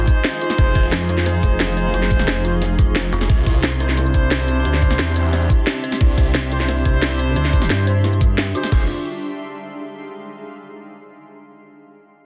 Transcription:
Already playing: D#4 F4 G#4 C5 F5 C6
0.08 C5, kick, closed hi-hat, shaker
0.24 C5, snare, closed hi-hat
0.33 shaker
0.41 F4, closed hi-hat, shaker
0.50 snare
0.58 F1 C5, kick, closed hi-hat
0.75 C5, kick, closed hi-hat, shaker
0.92 F2 F4, snare, closed hi-hat
1.09 D#4 G#4 C5, closed hi-hat, shaker
1.18 D#4 G#4 C5, snare
1.26 C5, snare, closed hi-hat
1.35 shaker
1.43 F1 F4, kick, closed hi-hat, shaker
1.60 C5, snare, closed hi-hat
1.69 shaker
1.77 C5, closed hi-hat, shaker
1.94 F#1 F4, closed hi-hat
2.02 snare, shaker
2.11 C5, kick, closed hi-hat, shaker
2.19 snare
2.28 F1 C5, snare, closed hi-hat
2.45 D#4 F4 G#4 C5, open hi-hat, shaker
2.62 C5, snare, closed hi-hat
2.70 shaker
2.79 F4, kick, closed hi-hat, shaker
2.96 C5, snare, closed hi-hat
3.04 shaker
3.13 F1 F4, closed hi-hat, shaker
3.21 snare
3.29 C2 C4 D4 G4 C5 D5 E5, kick, closed hi-hat
3.35 G4
3.46 E4, kick, closed hi-hat, shaker
3.63 C2 C5, snare, closed hi-hat
3.80 D4 E4 C5, closed hi-hat, shaker
3.89 D4 E4 C5, snare
3.94 E4 E5, snare, closed hi-hat
4.06 shaker
4.14 C2 C5, kick, closed hi-hat, shaker
4.31 C5, snare, closed hi-hat
4.40 shaker
4.48 E4, closed hi-hat, shaker
4.65 D2 C5, closed hi-hat
4.74 snare
4.82 C5, kick, closed hi-hat, shaker
4.91 snare
4.99 E2 E4, snare, closed hi-hat
5.16 D4 E4 C5, open hi-hat, shaker
5.33 C5, snare, closed hi-hat
5.41 shaker
5.50 E4, kick, closed hi-hat, shaker
5.67 C5, snare, closed hi-hat
5.75 shaker
5.84 C5, closed hi-hat, shaker
5.92 snare
6.01 C2 E4, kick, closed hi-hat
6.18 C5, kick, closed hi-hat, shaker
6.35 C2 C5, snare, closed hi-hat
6.52 D4 E4 C5, closed hi-hat, shaker
6.60 D4 E4 C5, snare
6.69 C5, snare, closed hi-hat
6.77 shaker
6.85 C2 C5, kick, closed hi-hat, shaker
7.02 E4, snare, closed hi-hat
7.11 shaker
7.19 C5, closed hi-hat, shaker
7.36 D2 C5, closed hi-hat
7.45 snare, shaker
7.53 E4, kick, closed hi-hat, shaker
7.62 snare
7.70 G2 C5, snare, closed hi-hat
7.87 D4 E4 C5, open hi-hat, shaker
8.04 E4, snare, closed hi-hat
8.13 shaker
8.21 G4, kick, closed hi-hat, shaker
8.38 E5, snare, closed hi-hat
8.47 shaker
8.55 D#4 F#4 G#4 C5, closed hi-hat, shaker
8.63 snare
8.72 F1 D#4 G#4 C5, kick, crash

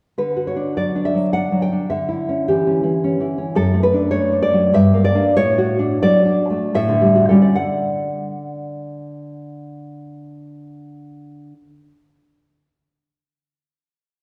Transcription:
0.18 D3 B4
0.36 F#4
0.47 C#5
0.56 D4
0.77 F#3 D5
0.95 D4
1.05 E5
1.14 F#3
1.33 D4 F#5
1.52 F#3
1.62 G5
1.72 D4
1.90 D3 E5
2.09 E4
2.29 C#4
2.48 E3 G4
2.67 C#4
2.84 E3
3.04 C#4
3.20 E3
3.38 C#4
3.55 F#2 A4
3.74 A3
3.83 B4
3.94 D4
4.11 A3 C#5
4.32 D4
4.43 D5
4.53 F#3
4.74 G2 E5
4.94 A#3
5.04 D5
5.15 A#3 D4
5.37 A2 C#5
5.58 F#4
5.79 D4
6.02 F#3 D5
6.25 D4
6.50 A3
6.75 A2 E5
6.89 D3
7.01 G3
7.15 F#4
7.29 G3 C#4 A4
7.42 D5
7.55 F#5

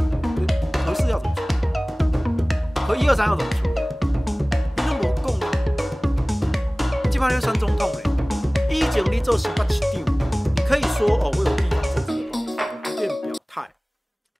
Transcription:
Already playing: D#5
0.00 D#2
0.12 low conga
0.24 A#3, djembe tone
0.37 D#2, muted conga, high conga
0.49 C#5 D#5, finger snap, kick
0.62 djembe tone, high conga
0.74 C#2, finger snap, djembe slap, muted conga, djembe bass
0.87 D#5, djembe tone
0.99 D#2 C#5 D#5, kick, mid tom
1.13 muted conga
1.24 D#2 G#5, mid tom, djembe tone
1.37 A#4, djembe slap
1.49 finger snap, kick, muted conga, djembe tone, high conga
1.63 D#2 A#4, kick
1.75 D#5 F#5, mid tom
1.88 muted conga, djembe tone
2.00 D#2 D#4, kick, high conga, djembe bass
2.13 djembe tone, low conga
2.25 A#3, mid tom
2.39 D#2, mid tom, muted conga, high conga
2.50 D#5, finger snap, kick, djembe tone
2.76 C#2, djembe slap, djembe tone, djembe bass
2.89 D#5
3.01 D#2 C#5, kick, high conga, low conga
3.14 muted conga, djembe tone
3.26 D#2, high conga
3.39 A#4, djembe slap, djembe tone, low conga
3.51 finger snap, kick, muted conga
3.65 D#1 A#4, kick
3.76 C#5 D#5, djembe tone
3.90 muted conga
4.02 C#2 C#4, kick, high conga, djembe bass
4.14 low conga
4.27 G#3, open hi-hat, djembe tone
4.40 C#2, muted conga, high conga
4.51 C#5 F5, finger snap, kick, djembe tone
4.65 high conga
4.77 B1, finger snap, open hi-hat, muted conga, djembe slap, djembe bass
4.91 C#5, djembe tone
5.03 C#2 B4 D#5, kick, mid tom
5.17 muted conga, djembe tone
5.28 C#2, mid tom, open hi-hat
5.41 G#4, djembe slap
5.53 C#5, finger snap, kick, muted conga, high conga, djembe tone
5.66 C#2 G#4, kick
5.78 B4 C#5, mid tom, open hi-hat, djembe tone
5.92 muted conga
6.04 C#2 C#4, kick, high conga, djembe bass
6.17 djembe tone, low conga
6.29 G#3, mid tom, open hi-hat
6.42 C#2, mid tom, muted conga, djembe tone, high conga
6.54 C#5, finger snap, kick
6.79 B1, open hi-hat, djembe slap, djembe tone, djembe bass
6.92 C#5
7.04 C#2 B4, kick, high conga, djembe tone, low conga
7.18 muted conga
7.30 C#2, open hi-hat, high conga
7.43 G#4, djembe slap, djembe tone, low conga
7.55 finger snap, kick, muted conga
7.68 C#2 G#4, kick, djembe tone
7.80 C#5 D#5, open hi-hat
7.94 open hi-hat, muted conga
8.05 C#2 C#4, kick, high conga, djembe tone, djembe bass
8.18 low conga
8.30 G#3, open hi-hat, djembe tone
8.44 C#2, muted conga, high conga
8.55 C#5, finger snap, kick
8.69 high conga, djembe tone
8.81 B1 B4, finger snap, open hi-hat, djembe slap, djembe bass
8.94 C#5, djembe tone
9.06 C#2 B4, kick, mid tom
9.20 muted conga
9.31 C#2, mid tom, open hi-hat, djembe tone
9.45 G#4, djembe slap
9.57 finger snap, kick, muted conga, djembe tone, high conga
9.70 C#2 G#4, kick
9.82 C#5, mid tom, open hi-hat
9.95 muted conga, djembe tone
10.07 C#2 C#4, kick, high conga, djembe bass
10.20 djembe tone, low conga
10.32 G#3, mid tom, open hi-hat
10.45 C#2, mid tom, muted conga, high conga
10.57 C#5, finger snap, kick, djembe tone
10.71 high conga
10.82 B1, open hi-hat, muted conga, djembe slap, djembe tone, djembe bass
10.96 C#5
11.07 G#1 B4, kick, high conga, low conga
11.21 muted conga, djembe tone
11.33 C#2, cross-stick, open hi-hat, high conga
11.46 G#4, djembe slap, djembe tone, low conga
11.58 finger snap, kick, cross-stick, muted conga
11.71 C#2 G#4, kick, cross-stick, djembe slap
11.83 C#5, open hi-hat, djembe tone
11.96 cross-stick, mid tom, open hi-hat, muted conga, low conga
12.08 A#3 D#4 F#4 C#5, crash, tambourine
12.33 A#3, tambourine
12.47 A#3 D#4 F#4 C#5, tambourine
12.59 D#5, finger snap, clap, tambourine
12.84 A#3 D#4 F#4 C#5, finger snap, clap, tambourine
12.97 D#5, tambourine
13.09 C#5, tambourine
13.23 A#3 D#4 F#4 C#5
13.34 tambourine

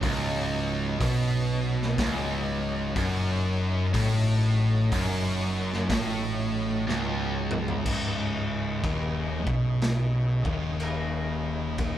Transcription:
Already playing: C#3 D#4
0.02 C#1 C#2 F#3, kick, open hi-hat
1.00 B1 B2, kick, open hi-hat
1.82 snare
1.98 C#1 C#2, kick, snare, open hi-hat
2.96 F#1 F#2, kick, open hi-hat
3.93 A1 A2, kick, open hi-hat
4.91 F#1 F#2, kick, open hi-hat
5.73 snare
5.89 A1 A2, kick, snare, open hi-hat
6.87 C#1 C#2, snare
7.51 mid tom
7.68 floor tom
7.85 C#1 C#2 C#3 G#3 D#4, kick, crash
8.83 D#1 D#2, kick, crash
9.46 B1 B2, kick
9.82 snare, crash
10.44 D#1 D#2, kick
10.80 crash
11.78 kick, crash

